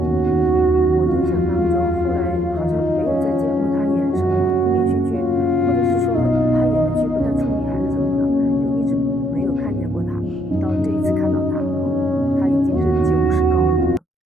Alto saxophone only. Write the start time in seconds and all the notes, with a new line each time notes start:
0.00 F#4
1.07 F4
2.58 D#4
3.07 C#4
4.12 F#4
5.12 F4
6.15 D#4
7.19 C#4
10.48 D#4
11.59 C#4
12.75 F#4
13.78 F4